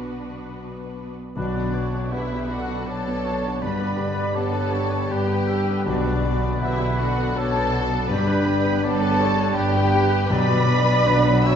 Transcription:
Already playing: grand piano B1 B3 F#4 B4, cello section B2, harp B2 D3 B3 B4 F#5, viola section B3 D4, violin section F#4 B4
0.57 harp B4
1.35 double bass section B1, grand piano B1, harp B2, cello section B2, french horn section B3, viola section D4 F#4, violin section D4 D5, flute F#4, oboe B4
1.39 french horn section D3
1.56 viola section B3 D4
1.74 viola section D4 F#4, oboe C#5
1.93 viola section B3 D4
2.10 double bass section B1, cello section B2, harp B3, grand piano B3 B4 F#5, viola section D4 F#4, violin section E4 E5, flute G4, oboe B4
2.31 viola section B3 D4
2.48 viola section D4 F#4, violin section F#4, harp F#4, flute A4
2.52 violin section F#5
2.70 viola section B3 D4
2.84 double bass section B1, cello section B2, violin section A4 A5, harp B4, flute C#5, oboe D5
2.90 viola section D4 F#4
3.08 viola section B3 D4
3.24 viola section D4 F#4, harp F#4, oboe C#5
3.47 viola section B3 D4
3.61 double bass section G1, cello section G2, harp G2, grand piano G2, french horn section G3, viola section D4 G4, oboe B4, violin section B4 B5, flute D5
3.81 viola section B3 B4
3.98 harp D3, viola section D4 G4
4.16 viola section B3 B4
4.34 double bass section G1, cello section G2, harp B3, grand piano B3 G4 B4, viola section D4 G4, violin section A4 A5, flute C#5, oboe D5
4.53 viola section B3 B4
4.72 viola section D4 G4, harp G4, oboe C#5
4.90 viola section B3 B4
5.09 double bass section G1, cello section G2, viola section D4 G4, violin section G4 G5, flute B4, oboe B4, harp B4
5.29 viola section B3 B4
5.47 viola section D4 G4, harp G4, oboe A4
5.68 viola section B3 B4
5.85 double bass section B1, grand piano B1, cello section B2, harp B2, french horn section D3 B3, violin section D4 D5, viola section D4 F#4, flute F#4, oboe B4
6.05 viola section B3 D4
6.24 harp D3, viola section D4 F#4
6.44 viola section B3 D4
6.59 double bass section B1, cello section B2, grand piano B3 F#5, viola section D4 F#4, violin section E4, flute G4
6.63 harp B3, grand piano B4, violin section E5
6.80 viola section B3 D4
6.97 viola section D4 F#4, violin section F#4 F#5, harp F#4, flute A4
7.18 viola section B3 D4
7.35 double bass section B1, cello section B2, viola section D4 F#4, violin section A4 A5, oboe A4, harp B4, flute C#5
7.55 viola section B3 D4
7.73 viola section D4 F#4, harp F#4
7.91 viola section B3 D4
8.08 double bass section G1, harp G2, cello section G2, grand piano G2, french horn section G3 D4, viola section D4 G4, violin section B4 B5, flute D5
8.12 oboe G4
8.28 viola section B3 B4
8.46 harp D3, viola section D4 G4
8.64 viola section B3 B4
8.82 double bass section G1, cello section G2, harp B3, grand piano B3 G4 B4, viola section D4 G4, violin section A4 A5, flute C#5, oboe D5
9.02 viola section B3 B4
9.21 viola section D4 G4, harp G4, oboe C#5
9.39 viola section B3 B4
9.54 double bass section G1, cello section G2, viola section D4 G4, violin section G4 G5, oboe B4, flute B4, harp B4
9.75 viola section B3 B4
9.93 viola section D4 G4, harp G4
10.11 viola section B3 B4
10.28 grand piano B1, double bass section B1, cello section B2, harp B2, french horn section F#3 D4, viola section F#3 D4, violin section B4 B5, flute D5, oboe D5
10.50 viola section B3 F#4
10.67 viola section F#3 D4, harp F#3
10.86 viola section B3 F#4
11.05 double bass section B1, cello section B2, viola section F#3 D4, grand piano F#3 D4 B4, oboe B4
11.26 viola section B3 F#4
11.42 viola section F#3 D4, harp D4, violin section E5 E6, flute G5
11.47 oboe C#5

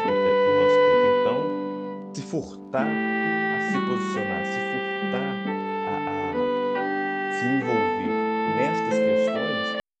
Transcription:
0.05 upright piano G2, fiddle B4
0.47 upright piano D3
0.93 upright piano B3
1.38 upright piano D4
2.78 upright piano A2, fiddle G4
3.24 upright piano E3
3.68 upright piano G3
3.74 fiddle F#4
4.14 upright piano C4, fiddle G4
5.02 upright piano G3
5.45 upright piano G2, fiddle A4
5.88 upright piano D3
6.33 upright piano B3, fiddle B4
6.75 upright piano D4, fiddle G4
7.62 upright piano B3, fiddle A4
8.04 upright piano A2, fiddle A4
8.46 upright piano E3
8.90 upright piano A3, fiddle C5
9.27 fiddle E5
9.32 upright piano C4, fiddle D5
9.76 fiddle D5

